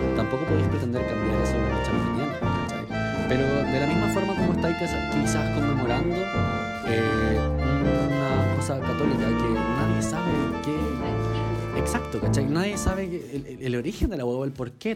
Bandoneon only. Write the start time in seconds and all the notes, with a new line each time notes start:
Already playing: C5
0.00 G4
0.69 A#4 D5
0.95 C5 D#5
1.32 C5 D#5
1.69 A#4 D5
2.18 D5 F5
2.30 C5 E5
2.42 A#4 D5
2.68 D5 F5
2.91 E5 G5
3.26 E5 G5
3.64 F5 A5
4.14 G5 A#5
4.38 E5 A5
4.58 A#5
4.63 F5 A5
5.24 E5 G5
5.60 D5 F5
5.76 F5 A5
5.87 F5 A#5
6.11 D5 F5
6.85 D5 G5
7.34 D5 G5
7.58 D5 F5
7.84 E5 G5
8.08 C5 E5
8.56 A4 C5
8.81 A#4 D5
9.18 A#4 D5
9.54 A4 C#5
10.03 C#5 E5
10.15 A#4 D5
10.52 A4 D5
12.72 D5